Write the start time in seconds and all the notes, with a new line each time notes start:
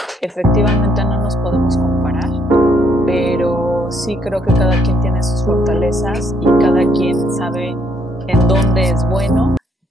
0.44 A#1
1.52 F2
2.50 G#3 C#4 F4 A#4
4.48 A#1
5.47 G#3
6.44 G#3 C#4 F4 A#4
8.33 A#1
9.29 F2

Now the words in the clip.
Efectivamente no nos podemos comparar, pero sí creo que cada quien tiene sus fortalezas y cada quien sabe en dónde es bueno